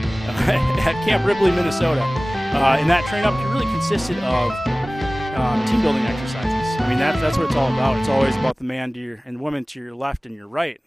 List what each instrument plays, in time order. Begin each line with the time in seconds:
0.03 distorted electric guitar A2, kick, crash
0.38 distorted electric guitar C3, kick, snare, open hi-hat
0.56 transistor combo organ C5
0.75 distorted electric guitar A2, kick, open hi-hat
0.93 distorted electric guitar E3, transistor combo organ A4
1.10 distorted electric guitar A2, transistor combo organ G4, kick, snare, open hi-hat
1.29 distorted electric guitar G3, transistor combo organ A4
1.45 distorted electric guitar A2, transistor combo organ G3 E4, kick, open hi-hat
1.64 muted distorted electric guitar stroke
1.81 distorted electric guitar C3, kick, snare, open hi-hat
2.01 transistor combo organ C5
2.15 distorted electric guitar A2, transistor combo organ A4, kick, open hi-hat
2.33 distorted electric guitar G2, transistor combo organ G4
2.52 kick, snare, open hi-hat
2.69 distorted electric guitar D#3, transistor combo organ A4
2.88 distorted electric guitar A2, transistor combo organ C5, kick, open hi-hat
3.07 transistor combo organ G5
3.23 distorted electric guitar C3, transistor combo organ C#5, kick, snare, open hi-hat
3.59 distorted electric guitar A2, kick, open hi-hat
3.76 distorted electric guitar E3
3.94 distorted electric guitar A2, kick, snare, open hi-hat
4.12 distorted electric guitar G3
4.30 distorted electric guitar A2, transistor combo organ C5, kick, open hi-hat
4.49 transistor combo organ E5, muted distorted electric guitar stroke
4.65 distorted electric guitar C3, transistor combo organ A4, kick, snare, open hi-hat
4.83 distorted electric guitar D3, transistor combo organ F#4
4.87 transistor combo organ G4
5.01 transistor combo organ G4, kick, open hi-hat
5.20 transistor combo organ G4
5.37 distorted electric guitar C3, transistor combo organ A3, kick, snare
5.54 distorted electric guitar A2, snare
5.71 distorted electric guitar A2, kick, crash
6.07 distorted electric guitar C3, kick, snare, open hi-hat
6.42 distorted electric guitar A2, transistor combo organ A4, kick, open hi-hat
6.61 distorted electric guitar E3
6.78 distorted electric guitar A2, transistor combo organ F#4, kick, snare, open hi-hat
6.97 distorted electric guitar G3
7.14 distorted electric guitar A2, transistor combo organ E4, kick, open hi-hat
7.32 transistor combo organ C#4, muted distorted electric guitar stroke
7.50 distorted electric guitar C3, transistor combo organ B3, kick, snare, open hi-hat
7.70 transistor combo organ A3
7.84 distorted electric guitar A2, kick, open hi-hat
8.05 distorted electric guitar G2
8.21 kick, snare, open hi-hat
8.41 distorted electric guitar D#3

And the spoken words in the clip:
at Camp Ripley, Minnesota, uh, and that train up really consisted of um, team building exercises. I mean, that's that's what it's all about. It's always about the man to your and woman to your left and your right.